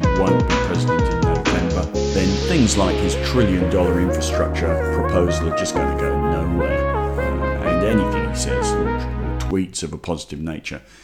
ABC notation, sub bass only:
X:1
M:4/4
L:1/16
Q:1/4=126
K:Db
V:1 name="Sub bass" clef=bass
_C,,2 _C,2 C,,2 C,2 C,, C,, C,2 C,,2 =D,,2 | D,,12- D,,2 E,,2- | E,,12- E,,2 z2 | D,,16 |
_C,,16 |]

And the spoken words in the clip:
won't be president in November, then things like his trillion-dollar infrastructure proposal are just going to go nowhere uh, and anything he says or, or tweets of a positive nature